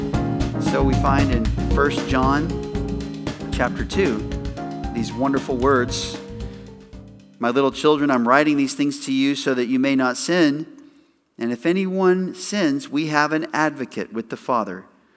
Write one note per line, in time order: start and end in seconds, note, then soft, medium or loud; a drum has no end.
0.02 muted upright bass stroke soft
0.13 0.35 A#2 medium
0.13 0.45 D#3 loud
0.13 0.46 G#3 medium
0.13 0.46 C#4 medium
0.13 0.46 F4 loud
0.13 hi-hat pedal medium
0.13 ride medium
0.13 low conga medium
0.40 0.61 A#2 medium
0.40 snare medium
0.40 hi-hat pedal medium
0.54 1.38 D#3 medium
0.54 1.38 G#3 medium
0.54 1.39 C#4 medium
0.54 1.39 D#4 medium
0.66 0.90 G#5 medium
0.66 snare medium
0.66 hi-hat pedal medium
0.66 high conga medium
0.80 1.11 A#1 medium
0.80 high conga soft
0.92 1.16 F5 medium
0.92 hi-hat pedal medium
0.92 mid tom medium
0.92 high conga medium
1.06 mid tom medium
1.06 high conga medium
1.18 1.29 G2 medium
1.18 1.42 D#5 medium
1.18 snare loud
1.18 hi-hat pedal medium
1.18 low conga medium
1.32 muted upright bass stroke soft
1.32 kick medium
1.32 low conga medium
1.45 1.77 A#1 medium
1.45 kick medium
1.45 ride medium
1.57 2.10 D#3 medium
1.57 2.10 G#3 medium
1.57 2.11 C#4 medium
1.57 2.11 F4 medium
1.57 snare soft
1.57 ride medium
1.57 high conga medium
1.71 2.45 A#4 medium
1.71 kick medium
1.71 hi-hat pedal medium
1.71 high conga medium
1.84 1.94 A#2 medium
1.84 ride soft
1.97 snare loud
1.97 ride medium
2.10 2.20 A#2 medium
2.10 ride medium
2.22 2.55 A#1 medium
2.22 2.65 D#3 medium
2.22 2.65 G#3 medium
2.22 2.65 C#4 medium
2.22 2.66 F4 medium
2.22 kick medium
2.22 hi-hat pedal medium
2.22 low conga medium
2.37 snare soft
2.37 ride soft
2.50 2.98 G#4 medium
2.50 ride medium
2.63 muted upright bass stroke soft
2.63 ride medium
2.73 2.96 A#1 medium
2.73 3.27 D#3 medium
2.73 3.27 G#3 medium
2.73 3.28 C#4 medium
2.73 3.28 G4 medium
2.73 kick medium
2.73 hi-hat pedal medium
2.88 ride medium
2.88 high conga medium
3.00 snare soft
3.00 ride medium
3.14 ride medium
3.27 snare loud
3.27 hi-hat pedal medium
3.27 low conga medium
3.40 3.82 D#3 medium
3.40 3.82 G#3 medium
3.40 3.83 C#4 medium
3.40 3.83 G4 medium
3.40 muted upright bass stroke soft
3.40 ride medium
3.53 3.74 F2 medium
3.53 kick medium
3.53 ride medium
3.67 ride medium
3.67 high conga medium
3.79 muted upright bass stroke soft
3.79 kick medium
3.79 hi-hat pedal medium
3.79 high conga medium
3.92 4.14 F2 medium
3.92 4.45 D#3 medium
3.92 4.45 G#3 medium
3.92 4.46 C#4 medium
3.92 4.46 G#4 loud
3.92 ride medium
4.05 snare loud
4.05 ride medium
4.19 4.29 A#1 medium
4.19 ride medium
4.31 4.53 A#1 medium
4.31 4.55 C#5 medium
4.31 kick medium
4.31 hi-hat pedal medium
4.31 low conga medium
4.45 kick medium
4.45 snare soft
4.45 ride medium
4.57 5.10 D#3 medium
4.57 5.10 G#3 medium
4.57 5.11 C#4 medium
4.57 5.11 F4 medium
4.57 4.82 F5 medium
4.57 ride medium
4.71 ride medium
4.83 5.08 G5 medium
4.83 kick medium
4.83 hi-hat pedal medium
4.97 5.18 A#1 medium
4.97 ride medium
4.97 high conga medium
5.10 5.59 A#5 medium
5.10 snare soft
5.10 ride medium
5.22 5.61 D#3 medium
5.22 5.62 G#3 medium
5.22 5.62 C#4 medium
5.22 5.62 F4 medium
5.22 ride medium
5.35 snare loud
5.35 hi-hat pedal medium
5.35 low conga medium
5.50 5.60 A#1 medium
5.50 ride medium
5.62 5.94 A1 medium
5.62 kick medium
5.62 ride medium
5.76 6.29 D3 medium
5.76 6.29 G3 medium
5.76 6.29 C4 medium
5.76 6.30 E4 medium
5.76 ride soft
5.88 6.63 A#4 medium
5.88 kick medium
5.88 hi-hat pedal medium
6.02 6.12 A2 medium
6.02 ride medium
6.14 snare loud
6.14 ride medium
6.28 6.39 A2 medium
6.28 ride soft
6.40 6.72 A1 medium
6.40 6.83 D3 medium
6.40 6.83 G3 medium
6.40 6.84 C4 medium
6.40 6.84 G4 medium
6.40 kick medium
6.40 hi-hat pedal medium
6.53 ride medium
6.66 7.16 A4 medium
6.66 ride medium
6.80 muted upright bass stroke soft
6.80 snare soft
6.80 ride soft
6.93 7.14 A1 medium
6.93 7.46 D3 medium
6.93 7.46 G3 medium
6.93 7.46 C4 medium
6.93 7.47 D4 medium
6.93 kick medium
6.93 snare soft
6.93 hi-hat pedal medium
7.08 ride soft
7.19 ride medium
7.33 ride medium
7.45 snare loud
7.45 hi-hat pedal medium
7.58 7.70 D3 medium
7.58 7.71 G3 medium
7.58 7.71 C4 medium
7.58 7.71 G4 medium
7.58 muted upright bass stroke soft
7.58 ride medium
7.72 7.92 D#2 medium
7.72 kick medium
7.72 ride medium
7.85 ride medium
7.97 muted upright bass stroke soft
7.97 kick medium
7.97 hi-hat pedal medium
8.10 8.32 A#1 medium
8.10 8.64 D#3 medium
8.10 8.64 G#3 medium
8.10 8.64 C#4 medium
8.10 8.65 F4 medium
8.10 ride soft
8.24 snare medium
8.24 ride medium
8.37 8.47 D#2 medium
8.37 ride soft
8.50 8.71 D#2 medium
8.50 kick medium
8.50 hi-hat pedal medium
8.64 kick medium
8.64 ride medium
8.75 9.29 D#3 medium
8.75 9.29 G#3 medium
8.75 9.29 C#4 medium
8.75 9.30 D#4 medium
8.75 snare soft
8.91 snare soft
9.02 9.26 G#5 medium
9.02 hi-hat pedal medium
9.02 high tom medium
9.16 9.37 D#2 medium
9.16 high tom medium
9.28 9.77 D#5 medium
9.28 mid tom medium
9.40 9.80 D#3 medium
9.40 9.80 G#3 medium
9.40 9.80 C#4 medium
9.40 9.81 F4 medium
9.40 mid tom medium
9.55 floor tom medium
9.55 hi-hat pedal medium
9.68 9.78 D#3 medium
9.68 floor tom medium